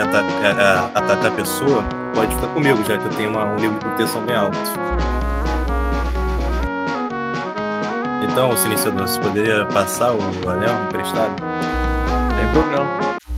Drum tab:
HH |--p---p-|--p---p-|--p---p-|--------|
SD |--o---o-|--oo--o-|--o-o-oo|-oo---o-|
BD |o---o---|o---o---|o---o---|o---o---|

HH |--------|--------|--------|--------|
SD |--o---o-|--o---o-|--oooooo|--o---o-|
BD |o---o---|o---o---|o---o---|o---o---|

HH |--------|--------|--------|--p---p-|
SD |-oo---o-|--o---o-|--oooooo|--o---o-|
BD |o---o---|o---o---|o---o---|o---o---|

HH |--p---p-|--p---p-|
SD |--o---o-|--o---o-|
BD |o---o---|o---o---|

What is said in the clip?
atacar, a- atacar a pessoa, pode ficar comigo, já que eu tenho uma- um nível de proteção bem alto. Então, silenciador, você poderia passar o anel emprestado? Sem problema.